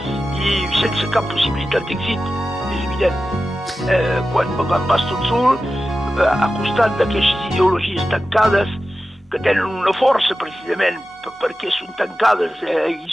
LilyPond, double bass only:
\new Staff \with { instrumentName = "Double bass" } { \clef bass \time 4/4 \key fis \major \tempo 4 = 129 cis,4. gis,,4. cis,8 r8 | fis,,4. cis,4. fis,,8 r8 | b,,4. fis,,4. b,,8 b,,8 | cis,4. gis,,4. cis,8 r8 |
fis,,8 r8 fis,,8 r8 fis,,8 r4. | fis,,8 r2. r8 | r1 | }